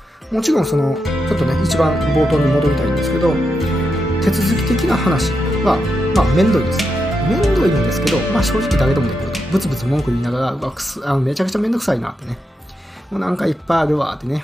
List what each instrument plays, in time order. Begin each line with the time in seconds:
0.43 soft synth lead A4
1.04 fingered electric bass F1, string machine E3 C4 G4 A5, twelve-string acoustic guitar E3, soft synth lead C5
1.37 twelve-string acoustic guitar E3
1.54 fingered electric bass F1
1.69 twelve-string acoustic guitar A3, soft synth lead E5
2.01 fingered electric bass C2, twelve-string acoustic guitar C4
2.32 twelve-string acoustic guitar A3, soft synth lead D5
2.64 fingered electric bass C2, twelve-string acoustic guitar E3, soft synth lead C5
2.97 twelve-string acoustic guitar C4
3.30 soft synth lead A#4
3.60 fingered electric bass F1, twelve-string acoustic guitar E3, soft synth lead A4
3.92 twelve-string acoustic guitar E3
4.09 fingered electric bass F1
4.25 twelve-string acoustic guitar G3
4.41 twelve-string acoustic guitar A3
4.56 fingered electric bass C2, twelve-string acoustic guitar C4
4.89 twelve-string acoustic guitar A3
5.21 fingered electric bass C2, twelve-string acoustic guitar E3
5.46 soft synth lead A#4
5.52 twelve-string acoustic guitar C4, soft synth lead A4
5.84 fingered electric bass G1, twelve-string acoustic guitar A3
6.16 fingered electric bass F1, twelve-string acoustic guitar F3, string machine F3 D4 C5, soft synth lead C5, kick, closed hi-hat
6.48 twelve-string acoustic guitar F3
6.64 fingered electric bass F1
6.79 twelve-string acoustic guitar A3, soft synth lead E5, snare, closed hi-hat
7.11 fingered electric bass A1, twelve-string acoustic guitar C4, soft synth lead F5
7.43 twelve-string acoustic guitar A3, soft synth lead D5, kick, closed hi-hat
7.75 fingered electric bass A1, twelve-string acoustic guitar F3
8.07 twelve-string acoustic guitar C4, snare, closed hi-hat
8.39 twelve-string acoustic guitar A3, kick
8.71 fingered electric bass F1, twelve-string acoustic guitar F3, kick, closed hi-hat
9.03 twelve-string acoustic guitar F3
9.20 fingered electric bass F1
9.35 twelve-string acoustic guitar A3, snare, closed hi-hat
9.68 fingered electric bass A1, twelve-string acoustic guitar C4
9.99 twelve-string acoustic guitar A3, kick, closed hi-hat
10.31 fingered electric bass A1, twelve-string acoustic guitar F3
10.62 twelve-string acoustic guitar C4, snare, closed hi-hat
10.94 fingered electric bass G1, twelve-string acoustic guitar A3, kick